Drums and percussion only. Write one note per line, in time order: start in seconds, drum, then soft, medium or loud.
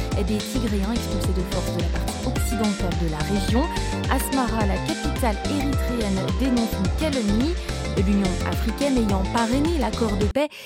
0.11 kick loud
0.11 closed hi-hat medium
0.11 ride medium
0.11 tambourine soft
0.11 muted conga medium
0.27 closed hi-hat soft
0.27 tambourine soft
0.38 open hi-hat loud
0.38 tambourine medium
0.38 muted conga soft
0.38 high conga loud
0.54 closed hi-hat soft
0.54 tambourine soft
0.54 low conga medium
0.67 kick loud
0.67 snare loud
0.67 closed hi-hat medium
0.67 ride medium
0.67 tambourine soft
0.83 closed hi-hat soft
0.83 tambourine soft
0.83 muted conga medium
0.96 open hi-hat loud
0.96 tambourine medium
1.11 closed hi-hat soft
1.11 tambourine soft
1.11 muted conga medium
1.11 high conga medium
1.24 kick loud
1.24 closed hi-hat medium
1.24 ride medium
1.24 tambourine soft
1.39 closed hi-hat soft
1.39 low conga medium
1.51 open hi-hat loud
1.51 tambourine medium
1.51 muted conga medium
1.51 high conga medium
1.51 low conga loud
1.67 closed hi-hat soft
1.67 tambourine soft
1.79 kick loud
1.79 snare loud
1.79 closed hi-hat medium
1.79 ride medium
1.79 tambourine soft
1.79 muted conga soft
1.96 finger snap medium
1.96 closed hi-hat soft
1.96 tambourine soft
2.08 open hi-hat loud
2.08 tambourine medium
2.08 high conga medium
2.23 closed hi-hat soft
2.23 tambourine soft
2.23 muted conga medium
2.35 kick loud
2.35 closed hi-hat medium
2.35 ride medium
2.35 tambourine soft
2.35 muted conga medium
2.52 closed hi-hat soft
2.52 tambourine soft
2.64 open hi-hat loud
2.64 tambourine medium
2.64 high conga loud
2.79 closed hi-hat soft
2.79 tambourine soft
2.79 muted conga medium
2.79 low conga medium
2.92 kick loud
2.92 snare loud
2.92 closed hi-hat medium
2.92 ride medium
2.92 tambourine soft
3.08 closed hi-hat soft
3.08 tambourine soft
3.08 muted conga soft
3.20 finger snap medium
3.20 open hi-hat medium
3.20 tambourine medium
3.36 closed hi-hat soft
3.36 tambourine soft
3.36 high conga medium
3.48 kick loud
3.48 closed hi-hat medium
3.48 ride medium
3.48 tambourine soft
3.48 muted conga medium
3.64 closed hi-hat soft
3.76 open hi-hat loud
3.76 tambourine medium
3.76 muted conga soft
3.76 high conga medium
3.76 low conga medium
3.92 closed hi-hat soft
3.92 tambourine soft
4.04 kick loud
4.04 snare loud
4.04 closed hi-hat medium
4.04 ride medium
4.04 tambourine soft
4.20 finger snap medium
4.20 closed hi-hat soft
4.20 muted conga medium
4.32 open hi-hat medium
4.32 tambourine medium
4.32 high conga medium
4.48 closed hi-hat soft
4.48 tambourine soft
4.48 muted conga soft
4.60 kick loud
4.60 closed hi-hat loud
4.60 ride medium
4.60 tambourine soft
4.76 closed hi-hat soft
4.76 tambourine soft
4.88 open hi-hat loud
4.88 tambourine medium
4.88 muted conga medium
4.88 high conga medium
5.04 closed hi-hat soft
5.04 tambourine soft
5.04 low conga medium
5.16 kick loud
5.16 snare loud
5.16 closed hi-hat medium
5.16 ride medium
5.16 tambourine soft
5.16 muted conga medium
5.32 closed hi-hat soft
5.32 tambourine soft
5.45 open hi-hat medium
5.45 tambourine medium
5.60 closed hi-hat soft
5.60 tambourine soft
5.60 muted conga medium
5.60 high conga medium
5.73 kick loud
5.73 closed hi-hat medium
5.73 ride medium
5.73 tambourine soft
5.88 closed hi-hat soft
5.88 muted conga medium
5.88 low conga medium
6.01 open hi-hat loud
6.01 tambourine medium
6.01 high conga medium
6.01 low conga medium
6.16 closed hi-hat soft
6.16 tambourine soft
6.28 kick loud
6.28 snare loud
6.28 closed hi-hat medium
6.28 ride medium
6.28 muted conga medium
6.45 finger snap medium
6.45 closed hi-hat soft
6.57 open hi-hat medium
6.57 tambourine medium
6.57 muted conga soft
6.57 high conga medium
6.72 closed hi-hat soft
6.72 tambourine soft
6.85 kick loud
6.85 closed hi-hat loud
6.85 ride medium
6.85 tambourine soft
7.01 closed hi-hat soft
7.01 tambourine soft
7.01 muted conga medium
7.12 open hi-hat loud
7.12 tambourine medium
7.12 high conga medium
7.28 closed hi-hat soft
7.28 tambourine soft
7.28 muted conga medium
7.28 low conga medium
7.40 kick loud
7.40 snare loud
7.40 closed hi-hat loud
7.40 ride medium
7.40 tambourine soft
7.57 closed hi-hat soft
7.57 tambourine soft
7.69 finger snap medium
7.69 open hi-hat medium
7.69 tambourine medium
7.69 muted conga medium
7.84 closed hi-hat soft
7.84 tambourine soft
7.84 high conga medium
7.97 kick loud
7.97 closed hi-hat medium
7.97 ride medium
7.97 tambourine soft
7.97 muted conga medium
8.13 closed hi-hat soft
8.25 open hi-hat loud
8.25 tambourine medium
8.25 high conga medium
8.25 low conga medium
8.40 closed hi-hat soft
8.40 tambourine soft
8.40 muted conga medium
8.52 kick loud
8.52 snare loud
8.52 closed hi-hat medium
8.52 ride medium
8.52 tambourine soft
8.69 finger snap medium
8.69 closed hi-hat soft
8.69 muted conga medium
8.81 open hi-hat medium
8.81 tambourine medium
8.81 high conga medium
8.97 closed hi-hat soft
8.97 tambourine soft
9.09 kick loud
9.09 closed hi-hat loud
9.09 ride medium
9.09 tambourine soft
9.09 muted conga medium
9.25 closed hi-hat soft
9.25 tambourine soft
9.37 open hi-hat loud
9.37 tambourine medium
9.37 muted conga medium
9.37 high conga medium
9.53 closed hi-hat soft
9.53 tambourine soft
9.53 low conga medium
9.65 kick loud
9.65 snare loud
9.65 closed hi-hat medium
9.65 ride medium
9.81 closed hi-hat soft
9.81 tambourine soft
9.81 muted conga medium
9.93 open hi-hat medium
9.93 tambourine medium
10.09 closed hi-hat soft
10.09 tambourine soft
10.09 muted conga medium
10.09 high conga medium
10.21 kick loud
10.21 snare medium
10.21 closed hi-hat loud
10.21 ride medium
10.21 tambourine soft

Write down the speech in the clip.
des Tigréens expulsés de force de la partie occidentale de la région. Asmara, la capitale érythréenne, dénonce une calomnie. L'Union africaine ayant parrainé l'accord de paix,